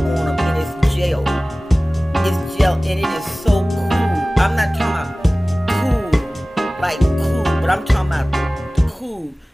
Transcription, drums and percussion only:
0.16 closed hi-hat
0.38 closed hi-hat
0.61 closed hi-hat
0.83 kick, cross-stick, closed hi-hat
1.04 closed hi-hat
1.27 closed hi-hat
1.50 closed hi-hat
1.71 kick, closed hi-hat
1.94 closed hi-hat
2.16 closed hi-hat
2.38 closed hi-hat
2.60 kick, cross-stick, closed hi-hat
2.83 closed hi-hat
3.04 open hi-hat
3.27 cross-stick
3.48 kick, closed hi-hat
3.70 closed hi-hat
3.92 closed hi-hat
4.15 closed hi-hat
4.37 kick, cross-stick, closed hi-hat
4.59 closed hi-hat
4.81 closed hi-hat
5.04 closed hi-hat
5.24 kick, closed hi-hat
5.48 closed hi-hat
5.70 closed hi-hat
5.91 kick
6.13 kick, cross-stick, closed hi-hat
6.35 closed hi-hat
6.57 closed hi-hat
7.01 kick, closed hi-hat
7.24 closed hi-hat
7.45 closed hi-hat
7.90 kick, cross-stick, closed hi-hat
8.12 closed hi-hat
8.34 closed hi-hat
8.56 closed hi-hat
8.77 kick, closed hi-hat

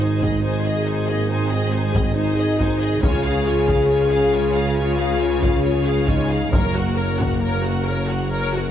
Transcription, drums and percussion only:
0.22 taiko
1.95 taiko
2.60 taiko
3.03 taiko
3.68 taiko
5.43 taiko
6.08 taiko
6.53 taiko
7.20 taiko

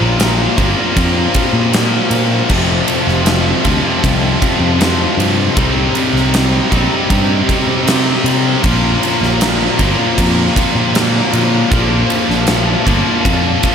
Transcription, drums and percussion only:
0.20 snare, ride
0.58 kick, ride
0.97 kick, ride
1.34 kick, ride
1.73 snare, ride
2.11 ride
2.49 kick, crash
2.88 ride
3.08 snare
3.26 snare, ride
3.65 kick, ride
4.04 kick, ride
4.42 kick, ride
4.81 snare, ride
5.20 ride
5.57 kick, ride
5.95 ride
6.16 snare
6.34 snare, ride
6.72 kick, ride
7.10 kick, ride
7.49 kick, ride
7.87 snare, ride
8.26 ride
8.64 kick, ride
9.03 ride
9.23 snare
9.41 snare, ride
9.79 kick, ride
10.18 kick, ride
10.56 kick, ride
10.95 snare, ride
11.33 ride
11.72 kick, ride
12.10 ride
12.30 snare
12.47 snare, ride
12.87 kick, ride
13.25 kick, ride
13.63 kick, ride

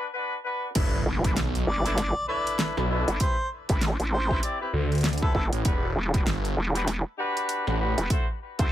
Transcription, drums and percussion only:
0.75 kick, closed hi-hat, crash
1.24 kick, closed hi-hat
1.37 snare, closed hi-hat
1.55 closed hi-hat
1.86 closed hi-hat
1.98 snare, closed hi-hat
2.47 closed hi-hat
2.59 snare, closed hi-hat
2.77 snare
3.08 closed hi-hat
3.20 kick, closed hi-hat
3.69 kick, closed hi-hat
3.81 snare, closed hi-hat
4.00 closed hi-hat
4.31 kick
4.43 closed hi-hat
4.92 closed hi-hat
4.95 closed hi-hat
4.98 closed hi-hat
5.01 snare, closed hi-hat
5.04 closed hi-hat
5.08 closed hi-hat
5.13 closed hi-hat
5.18 closed hi-hat
5.22 kick
5.35 kick
5.53 closed hi-hat
5.65 kick, closed hi-hat
6.14 kick, closed hi-hat
6.27 snare, closed hi-hat
6.45 closed hi-hat
6.75 closed hi-hat
6.88 snare, closed hi-hat
7.37 closed hi-hat
7.49 closed hi-hat
7.67 snare
7.98 closed hi-hat
8.10 kick, closed hi-hat
8.59 kick, closed hi-hat

